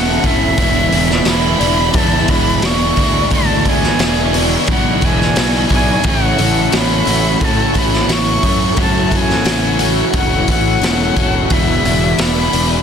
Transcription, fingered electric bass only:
Already playing: E1
0.24 E1
0.58 E1
0.91 E1
1.25 E1
1.60 E1
1.95 E2
2.29 E1
2.62 E1
2.98 D2
3.31 D2
3.99 E1
4.68 B1
5.03 E1
5.36 B1
5.71 B1
6.04 A1
6.39 A1
6.73 A1
7.07 A1
7.41 A2
7.75 A1
8.08 A1
8.43 F#2
8.77 F#2
9.45 A1
10.14 E1
10.48 A1
10.81 E1
11.17 E1
11.51 E1
11.85 E1
12.19 E1
12.54 E1

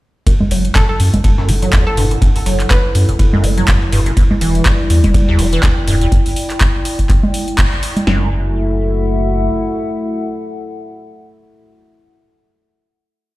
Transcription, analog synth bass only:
0.51 F#1
1.00 F#2
1.14 F#1
1.49 F#1
1.97 F#1
2.46 F#1
2.95 F#2
3.09 F#1
3.44 F#1
3.92 F#1
4.41 E1
4.90 E2
5.04 E1
5.39 E1
5.88 E1
8.07 F#1

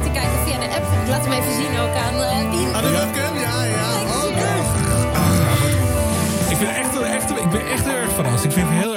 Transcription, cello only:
0.02 A2
0.06 B2
0.23 B2
0.75 G2
0.95 A2
1.13 B2
1.30 D3
2.32 A3
2.59 C4
2.67 B3
2.84 A3
2.90 A3
2.99 A3
3.09 G3 A3
3.19 F3
3.36 D3
3.54 E3
3.65 E3
3.71 F3
3.89 G3
4.01 A3
4.09 G3
4.19 F3
4.24 G3
4.41 E3
4.62 A3
4.78 G3
4.95 B3
5.15 A3
5.30 B3
5.46 D4
5.68 D4
5.73 C4
5.82 B3
5.97 A3
6.34 G3
6.51 A3
6.76 C4
6.85 B3
7.03 A3
7.30 G3
7.38 F3
7.54 D3
7.74 E3
7.89 F3
8.07 G3
8.61 A3

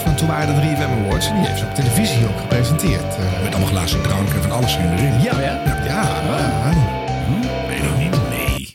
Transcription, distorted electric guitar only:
Already playing: G2
0.06 D3 G3
0.42 G2 D3 G3
0.77 D3 G3
1.11 G2 D3 G3
1.46 D3 G3
1.81 G2 D3 G3
2.87 D3 G3
3.22 G2 D3 G3
3.56 D3 G3
3.92 D3 A3 D4
4.26 A3 D4
4.62 D3 A3 D4
5.67 A3 D4
6.03 D3 A3 D4
6.37 A3 D4
6.72 C3 G3 C4
7.08 G3 C4
7.43 C3 G3 C4
8.47 G3 C4

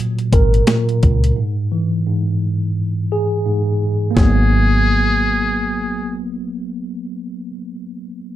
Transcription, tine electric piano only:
Already playing: A#2 F#3
0.33 A#4
0.68 A#2
1.36 G#2
1.72 E3
2.06 G#2
3.12 G#4
3.46 G#2
4.11 A#3
4.17 F#3
4.23 B3

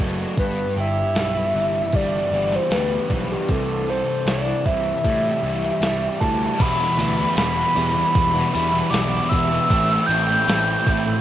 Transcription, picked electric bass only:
0.00 F#1
0.37 G1
0.76 G1
1.15 B1
1.55 G1
1.93 G1
2.32 G1
2.71 D2
3.10 B1
3.49 C2
4.26 C2
4.66 C2
5.05 A2
5.43 C2
5.81 C2
6.21 D2
6.60 E1
6.97 D2
7.37 E1
7.77 E2
8.15 E1
8.55 E1
8.93 B1
9.32 E1
9.70 A1
10.09 A1
10.48 A1
10.87 A1

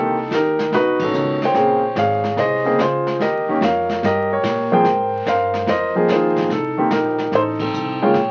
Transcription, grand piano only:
Already playing: D#3 A#3 C4 D#4 G4 A4
0.34 D#4 G4 A#4
0.74 D#4 F#4 B4
1.03 C#4 D#4 A4
1.13 D#3 B3 C#4 A4
1.45 C5 C#5 G5
1.54 C#3 A#3 C4 G#4
1.98 G#4 C#5 F5
2.39 G#4 C5 D#5
2.64 C#3 A#3 C4 G#4
2.80 F4 G#4 C5
3.21 G4 A#4 D#5
3.49 D#3 A#3 C#4 G4
3.63 A#4 C#5 F5
4.05 G4 A#4 D#5
4.32 G4 A#4 C#5
4.72 F3 A#3 C4 G#4 A#4 C5 G5
5.28 A#4 C5 F5
5.69 A#4 C5 D#5
5.95 F3 A#3 C4 G#4
6.11 D#4 F4 C5
6.52 D#4 A4
6.78 D#3 A#3 C4 G4
6.92 D#4 G4 A#4
7.35 D#4 A4 C5
7.62 C4 D#4 A4
8.02 C#3 G#3 A#3 F4 C#5 G5

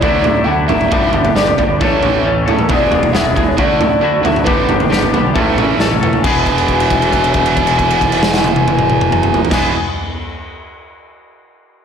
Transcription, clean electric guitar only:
0.02 D3 F#3 A3 D4 E4
0.46 F#3 A3 D4 E4
0.69 A3 D4 E4
0.91 G2 D3 G3 B3 D4 G4
1.13 G3 B3 D4 G4
1.36 G2 D3 G3 B3 D4 G4
1.57 G3 B3 D4 G4
1.79 A2 E3 A3 C#4 A4
2.23 E3 A3 C#4 A4
2.46 A3 C#4 A4
2.68 E2 B2 E3 G#3 B3 G#4
2.91 E3 G#3 B3 G#4
3.13 E2 B2 E3 G#3 B3 G#4
3.36 E3 G#3 B3 G#4
3.57 D3 A3 E4 F#4
4.01 D3 A3 E4 F#4
4.23 A3 E4 F#4
4.45 G2 D3 G3 B3 D4 G4
4.68 G3 B3 D4 G4
4.90 G2 D3 G3 B3 D4 G4
5.12 G3 B3 D4 G4
5.33 A2 E3 A3 C#4 A4
5.79 E3 A3 C#4 A4
6.01 A3 C#4 A4
6.22 E2 B2 E3 G#3 B3
6.27 G#4
9.51 E2 B2 E3 G#3 B3
9.55 G#4

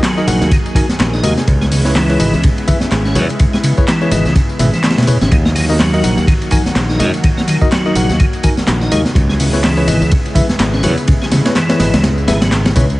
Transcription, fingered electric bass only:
0.28 A#1
0.41 D#2
0.89 muted fingered electric bass stroke
1.00 A#1
1.24 D#2
1.48 C#2
2.20 G#1
2.34 C#2
2.82 muted fingered electric bass stroke
2.92 G#1
3.15 E2
4.12 G#1
4.25 C#2
4.59 G#1
5.21 G#1
5.32 D#2
6.04 A#1
6.17 D#2
6.65 muted fingered electric bass stroke
6.76 A#1
7.00 F#2
7.95 A#1
8.10 D#2
8.58 muted fingered electric bass stroke
8.68 A#1
8.92 D#2
9.15 C#2
9.88 G#1
10.01 C#2
10.50 muted fingered electric bass stroke
10.60 G#1
10.84 E2
11.80 G#1
11.93 C#2
12.28 G#1
12.76 C#2

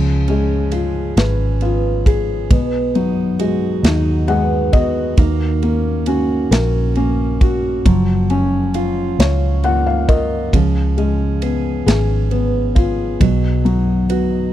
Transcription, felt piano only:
Already playing: C#3
0.29 G#3
0.72 F4
1.18 B4
1.62 F4
2.07 G#4
2.51 B2
2.95 F#3
3.39 G#3
3.84 D#4
4.28 G#3 F#5
4.73 B3 D#5
5.18 D#3
5.63 A#3
6.07 C#4
6.51 A#4
6.97 C#4
7.41 F#4
7.86 F#3
8.30 C#4
8.75 F4
9.20 C#5
9.64 F4 F#5
9.87 F5
10.08 A#4 D#5
10.54 C#3
10.97 G#3
11.42 B3
11.86 G#4
12.31 B3
12.75 F4
13.20 B2
13.65 F#3
14.10 B3

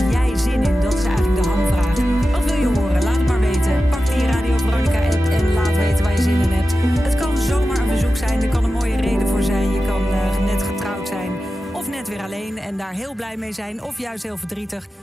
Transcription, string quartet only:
Already playing: A3 C4 G4
0.65 G3 D4 E4 B4
2.74 C3 C4 G4
4.86 E3 B4
6.96 A3 C4
9.07 G3 D4 E4 B4

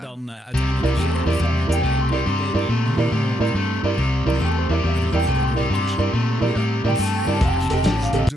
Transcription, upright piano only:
0.83 E4 A#4 D5
1.25 E4 A#4 D5
1.67 E4 A#4 D5
2.10 E4 A#4 D5
2.53 E4 A#4 D5
2.97 E4 A#4 D5
3.39 E4 A#4 D5
3.83 E4 A#4 D5
4.26 E4 A#4 D5
4.69 E4 A#4 E5
5.12 E4 A#4 D5
5.55 E4 A#4 D5
5.97 E4 A#4 D5
6.40 E4 A#4 D5
6.84 E4 A#4 D5
7.26 E4 A#4 D5
7.70 G4 A4 D#5
8.13 G4 A4 D#5

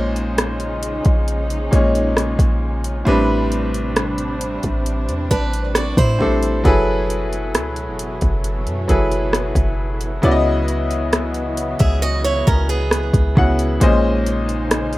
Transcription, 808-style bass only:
Already playing: A#1
1.06 A#1
1.73 A#1
2.39 A#1
3.07 A1
4.64 A1
5.08 E2
5.31 A1
5.97 A2
6.21 A1
6.65 F#1
7.55 C#2
7.88 F#1
8.22 F#1
8.67 F#2
8.89 F#1
9.55 F#1
10.23 C#2
11.80 C#2
12.48 C#2
13.14 C#2
13.37 C#2
13.82 A#1

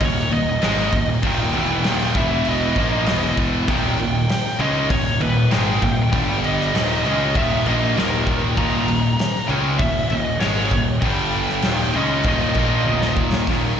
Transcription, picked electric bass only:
0.01 D#1
0.33 D#1
0.63 G#1
0.93 D#1
1.23 D#1
1.54 E1
1.85 D#1
2.15 E1
2.76 A#1
3.07 E1
3.69 D#1
3.99 D#1
4.59 C#2
4.90 D#1
5.21 D#1
5.52 G#1
5.83 D#1
6.13 G1
6.75 D#1
7.05 C#2
7.35 D#1
7.66 A#1
7.97 D#1
8.57 D#1
8.88 D#1
9.49 C#2
9.79 D#1
10.11 D#1
10.41 G#1
10.71 D#1
11.02 G1
11.64 D#1
11.94 C#2
12.24 D#1
12.55 A#1
12.87 D#1
13.48 D#1

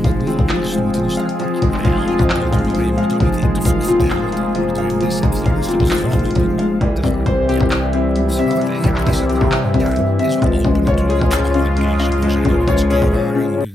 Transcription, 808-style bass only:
0.04 F1
0.39 F1
0.95 G1
1.07 F1
1.62 F1
1.85 F1
2.19 F2
2.42 C2
2.52 F1
2.75 C2
3.20 F1
3.43 F1
3.65 F1
4.00 F1
5.23 F1
5.46 F1
5.80 F1
6.03 C3
6.13 F1
6.36 F1
6.81 C2
7.04 C2
7.26 C2
7.61 C2
8.16 C#2
8.28 C2
8.84 C2
9.07 C2
9.41 C3
9.64 G2
9.74 C2
9.97 G2
10.42 C#2
10.65 C#2
10.87 C#2
11.21 C#2
12.45 C#2
12.68 C#2
13.02 C#2

